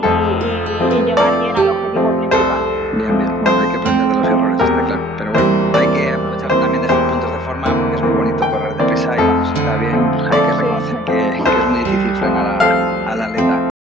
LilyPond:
<<
  \new Staff \with { instrumentName = "Steel-string acoustic guitar" } { \time 6/8 \key f \major \tempo 4. = 52 r8 f'16 a'16 b'4 g'4 | a'4.~ a'16 r16 c'4~ | c'8 r8 g4.~ g16 r16 | r4 d4.~ d16 r16 |
r8 d4.~ d16 r8. | r8 g4.~ g16 r16 c'8 | }
  \new Staff \with { instrumentName = "Upright piano" } { \time 6/8 \key f \major << { a'4. d''4. | c''4. c''4 r8 | bes'4 c''8 d''4 c''8 | c''2 g''8 d''8 |
a'4. d''4. | c''4. f''4. | } \\ { c'4. a'4. | a'4. r4. | g'4. r4. | g'2 r4 |
c'4. a'4. | a'4. a'4. | } >> }
  \new Staff \with { instrumentName = "Upright piano" } { \time 6/8 \key f \major <f,, f,>4 <f a c'>8 <f a c'>4 <f a c'>8 | c,4 <f a c'>8 <f a c'>4 <f a c'>8 | <e,, e,>4 <e bes c'>8 <e bes c'>4 <e bes c'>8 | <e,, e,>4 <e bes c'>8 <e bes c'>4 <e bes c'>8 |
<f,, f,>4 <f a c'>8 <f a c'>4 <f a c'>8 | c,4 <f a c'>8 <f a c'>4 <f a c'>8 | }
>>